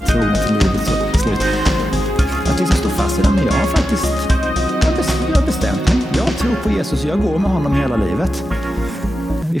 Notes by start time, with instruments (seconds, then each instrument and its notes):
0.08 analog synth bass G#1, analog synth pad D#3 G#3 C4 F#4, synth arpeggio sound G#3, clean electric guitar D#4 F#4 G#4 C5, analog synth lead D#5, kick, closed hi-hat
0.22 synth arpeggio sound G#4, closed hi-hat
0.35 analog synth bass G#1, synth arpeggio sound C4, open hi-hat
0.48 synth arpeggio sound G#3, closed hi-hat
0.61 analog synth bass G#1, synth arpeggio sound F#3, kick, snare, clap, closed hi-hat
0.74 synth arpeggio sound A#3, closed hi-hat
0.87 analog synth bass G#1, synth arpeggio sound C4, analog synth lead D#5, snare, open hi-hat
1.01 synth arpeggio sound G#4, closed hi-hat
1.14 analog synth bass G#1, synth arpeggio sound G#3, analog synth lead C5, kick, closed hi-hat
1.27 synth arpeggio sound G#4, closed hi-hat
1.40 analog synth bass G#1, synth arpeggio sound C4, clean electric guitar D#4 F#4 G#4 C5, open hi-hat
1.53 synth arpeggio sound G#3, closed hi-hat
1.66 analog synth bass G#1, synth arpeggio sound F#3, kick, snare, clap, closed hi-hat
1.79 synth arpeggio sound A#3, closed hi-hat
1.92 analog synth bass G#1, synth arpeggio sound C4, analog synth lead G#4, open hi-hat
2.06 synth arpeggio sound G#4, closed hi-hat
2.19 analog synth bass C#2, analog synth pad F3 C#4 G#4, clean electric guitar C#4 F4 G#4 C#5, synth arpeggio sound C#4, kick, closed hi-hat
2.32 synth arpeggio sound C#5, closed hi-hat
2.45 analog synth bass C#2, synth arpeggio sound F4, open hi-hat
2.59 synth arpeggio sound C#4, closed hi-hat
2.72 analog synth bass C#2, synth arpeggio sound C4, kick, snare, clap, closed hi-hat
2.85 synth arpeggio sound D#4, closed hi-hat
2.98 analog synth bass C#2, analog synth lead F4, synth arpeggio sound F4, open hi-hat
3.11 synth arpeggio sound C#5, closed hi-hat
3.24 analog synth bass C#2, synth arpeggio sound C#4, analog synth lead C5, kick, closed hi-hat
3.37 synth arpeggio sound C#5, closed hi-hat
3.50 analog synth bass C#2, clean electric guitar C#4 F4 G#4 C#5, synth arpeggio sound F4, analog synth lead C#5, open hi-hat
3.64 synth arpeggio sound C#4, closed hi-hat
3.76 analog synth bass C#2, synth arpeggio sound C4, kick, snare, clap, closed hi-hat
3.90 synth arpeggio sound D#4, closed hi-hat
4.03 analog synth bass C#2, synth arpeggio sound F4, analog synth lead D#5, open hi-hat
4.16 synth arpeggio sound C#5, closed hi-hat
4.29 analog synth bass C2, analog synth pad D#3 F#3 C4 F#4, clean electric guitar C4 D#4 F#4 C5, synth arpeggio sound C4, kick, closed hi-hat
4.43 synth arpeggio sound C5, closed hi-hat
4.56 analog synth bass C2, synth arpeggio sound F4, open hi-hat
4.69 synth arpeggio sound C4, closed hi-hat
4.82 analog synth bass C2, synth arpeggio sound A#3, kick, snare, clap, closed hi-hat
4.95 synth arpeggio sound C4, closed hi-hat
5.09 analog synth bass C2, synth arpeggio sound F4, snare, clap, open hi-hat
5.22 synth arpeggio sound C5, closed hi-hat
5.35 analog synth bass C2, synth arpeggio sound C4, kick, closed hi-hat
5.48 synth arpeggio sound C5, closed hi-hat
5.61 analog synth bass C2, synth arpeggio sound C4, open hi-hat
5.74 synth arpeggio sound C4, closed hi-hat
5.87 analog synth bass C2, synth arpeggio sound C4, kick, snare, clap, closed hi-hat
6.01 synth arpeggio sound C4, closed hi-hat
6.14 analog synth bass C2, synth arpeggio sound C4, snare, open hi-hat
6.27 synth arpeggio sound F#3, snare, closed hi-hat
6.40 analog synth bass C#2, analog synth pad F3 G#3 C#4 G#4, clean electric guitar C#4 F4 G#4 C#5, synth arpeggio sound C#4, crash
6.53 synth arpeggio sound C#5
6.66 analog synth bass C#2, synth arpeggio sound F4
6.80 synth arpeggio sound C#4
6.93 analog synth bass C#2, synth arpeggio sound C4
7.06 synth arpeggio sound D#4
7.19 analog synth bass C#2, synth arpeggio sound F4
7.32 synth arpeggio sound C#5
7.45 analog synth bass C#2, synth arpeggio sound C#4
7.59 synth arpeggio sound C#5
7.71 analog synth bass C#2, clean electric guitar C#4 F4 G#4 C#5, synth arpeggio sound F4
7.85 synth arpeggio sound C#4
7.98 analog synth bass C#2, synth arpeggio sound C4
8.11 synth arpeggio sound D#4
8.24 analog synth bass C#2, synth arpeggio sound F4
8.38 synth arpeggio sound C#5
8.50 analog synth bass A#1, analog synth pad F3 A#3 A#4, synth arpeggio sound A#3, clean electric guitar C#4 F4 A#4 C#5
8.64 synth arpeggio sound A#4
8.77 analog synth bass A#1, synth arpeggio sound D#4
8.90 synth arpeggio sound A#3
9.03 analog synth bass A#1, synth arpeggio sound G#3
9.16 synth arpeggio sound C4
9.30 analog synth bass A#1, synth arpeggio sound D#4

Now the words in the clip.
trogna till livets slut. Att liksom stå fast vid det, men jag har faktiskt jag har bestämt mig. Jag tror på Jesus och jag går med honom hela livet. Vi